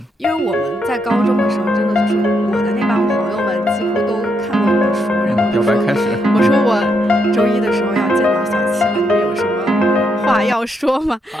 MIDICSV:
0, 0, Header, 1, 4, 480
1, 0, Start_track
1, 0, Key_signature, -5, "minor"
1, 0, Tempo, 571429
1, 203, Time_signature, 3, 2, 24, 8
1, 8847, End_track
2, 0, Start_track
2, 0, Title_t, "Grand piano"
2, 0, Program_c, 0, 0
2, 205, Note_on_c, 0, 77, 61
2, 360, Note_off_c, 0, 77, 0
2, 446, Note_on_c, 0, 73, 49
2, 600, Note_off_c, 0, 73, 0
2, 685, Note_on_c, 0, 70, 46
2, 840, Note_off_c, 0, 70, 0
2, 1165, Note_on_c, 0, 73, 52
2, 1320, Note_off_c, 0, 73, 0
2, 1404, Note_on_c, 0, 72, 55
2, 1560, Note_off_c, 0, 72, 0
2, 1643, Note_on_c, 0, 77, 62
2, 1799, Note_off_c, 0, 77, 0
2, 1886, Note_on_c, 0, 73, 49
2, 2040, Note_off_c, 0, 73, 0
2, 2126, Note_on_c, 0, 70, 52
2, 2280, Note_off_c, 0, 70, 0
2, 2604, Note_on_c, 0, 73, 52
2, 2759, Note_off_c, 0, 73, 0
2, 2842, Note_on_c, 0, 72, 55
2, 2999, Note_off_c, 0, 72, 0
2, 3081, Note_on_c, 0, 77, 63
2, 3238, Note_off_c, 0, 77, 0
2, 3324, Note_on_c, 0, 73, 49
2, 3479, Note_off_c, 0, 73, 0
2, 3561, Note_on_c, 0, 70, 52
2, 3718, Note_off_c, 0, 70, 0
2, 3924, Note_on_c, 0, 72, 53
2, 4042, Note_on_c, 0, 73, 54
2, 4079, Note_off_c, 0, 72, 0
2, 4199, Note_off_c, 0, 73, 0
2, 4282, Note_on_c, 0, 72, 54
2, 4439, Note_off_c, 0, 72, 0
2, 4520, Note_on_c, 0, 77, 67
2, 4678, Note_off_c, 0, 77, 0
2, 4766, Note_on_c, 0, 73, 53
2, 4920, Note_off_c, 0, 73, 0
2, 5004, Note_on_c, 0, 70, 52
2, 5160, Note_off_c, 0, 70, 0
2, 5368, Note_on_c, 0, 72, 58
2, 5485, Note_on_c, 0, 73, 55
2, 5521, Note_off_c, 0, 72, 0
2, 5640, Note_off_c, 0, 73, 0
2, 5725, Note_on_c, 0, 72, 56
2, 5880, Note_off_c, 0, 72, 0
2, 5962, Note_on_c, 0, 77, 75
2, 6119, Note_off_c, 0, 77, 0
2, 6199, Note_on_c, 0, 75, 53
2, 6358, Note_off_c, 0, 75, 0
2, 6444, Note_on_c, 0, 70, 58
2, 6599, Note_off_c, 0, 70, 0
2, 6800, Note_on_c, 0, 72, 61
2, 6924, Note_on_c, 0, 75, 55
2, 6958, Note_off_c, 0, 72, 0
2, 7080, Note_off_c, 0, 75, 0
2, 7163, Note_on_c, 0, 72, 58
2, 7319, Note_off_c, 0, 72, 0
2, 7400, Note_on_c, 0, 77, 75
2, 7558, Note_off_c, 0, 77, 0
2, 7642, Note_on_c, 0, 75, 60
2, 7799, Note_off_c, 0, 75, 0
2, 7883, Note_on_c, 0, 70, 56
2, 8039, Note_off_c, 0, 70, 0
2, 8243, Note_on_c, 0, 72, 55
2, 8362, Note_on_c, 0, 75, 55
2, 8399, Note_off_c, 0, 72, 0
2, 8519, Note_off_c, 0, 75, 0
2, 8599, Note_on_c, 0, 72, 57
2, 8758, Note_off_c, 0, 72, 0
2, 8847, End_track
3, 0, Start_track
3, 0, Title_t, "Marimba"
3, 0, Program_c, 1, 12
3, 325, Note_on_c, 1, 65, 50
3, 445, Note_on_c, 1, 68, 50
3, 480, Note_off_c, 1, 65, 0
3, 600, Note_off_c, 1, 68, 0
3, 924, Note_on_c, 1, 60, 59
3, 1044, Note_on_c, 1, 65, 51
3, 1079, Note_off_c, 1, 60, 0
3, 1199, Note_off_c, 1, 65, 0
3, 1764, Note_on_c, 1, 65, 53
3, 1885, Note_on_c, 1, 68, 49
3, 1920, Note_off_c, 1, 65, 0
3, 2040, Note_off_c, 1, 68, 0
3, 2365, Note_on_c, 1, 60, 61
3, 2487, Note_on_c, 1, 65, 52
3, 2520, Note_off_c, 1, 60, 0
3, 2641, Note_off_c, 1, 65, 0
3, 3205, Note_on_c, 1, 65, 51
3, 3326, Note_on_c, 1, 68, 53
3, 3360, Note_off_c, 1, 65, 0
3, 3480, Note_off_c, 1, 68, 0
3, 3806, Note_on_c, 1, 60, 63
3, 3928, Note_on_c, 1, 65, 54
3, 3960, Note_off_c, 1, 60, 0
3, 4081, Note_off_c, 1, 65, 0
3, 4648, Note_on_c, 1, 65, 55
3, 4767, Note_on_c, 1, 68, 55
3, 4801, Note_off_c, 1, 65, 0
3, 4920, Note_off_c, 1, 68, 0
3, 5246, Note_on_c, 1, 60, 64
3, 5366, Note_on_c, 1, 65, 57
3, 5400, Note_off_c, 1, 60, 0
3, 5520, Note_off_c, 1, 65, 0
3, 6086, Note_on_c, 1, 65, 55
3, 6206, Note_on_c, 1, 68, 55
3, 6240, Note_off_c, 1, 65, 0
3, 6360, Note_off_c, 1, 68, 0
3, 6686, Note_on_c, 1, 60, 68
3, 6806, Note_on_c, 1, 65, 56
3, 6840, Note_off_c, 1, 60, 0
3, 6960, Note_off_c, 1, 65, 0
3, 7523, Note_on_c, 1, 65, 54
3, 7644, Note_on_c, 1, 68, 60
3, 7679, Note_off_c, 1, 65, 0
3, 7800, Note_off_c, 1, 68, 0
3, 8124, Note_on_c, 1, 60, 67
3, 8246, Note_on_c, 1, 65, 53
3, 8280, Note_off_c, 1, 60, 0
3, 8400, Note_off_c, 1, 65, 0
3, 8847, End_track
4, 0, Start_track
4, 0, Title_t, "Harp"
4, 0, Program_c, 2, 46
4, 928, Note_on_c, 2, 56, 65
4, 2355, Note_off_c, 2, 56, 0
4, 2365, Note_on_c, 2, 56, 68
4, 3795, Note_off_c, 2, 56, 0
4, 3805, Note_on_c, 2, 56, 71
4, 5237, Note_off_c, 2, 56, 0
4, 5247, Note_on_c, 2, 56, 69
4, 6673, Note_off_c, 2, 56, 0
4, 6684, Note_on_c, 2, 56, 69
4, 8114, Note_off_c, 2, 56, 0
4, 8124, Note_on_c, 2, 56, 76
4, 8847, Note_off_c, 2, 56, 0
4, 8847, End_track
0, 0, End_of_file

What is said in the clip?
因为我们在高中的时候，真的就是我的那帮朋友们几乎都看过你的书，然后表白开始，我说我周一的时候要见到小七了，你们有什么话要说吗？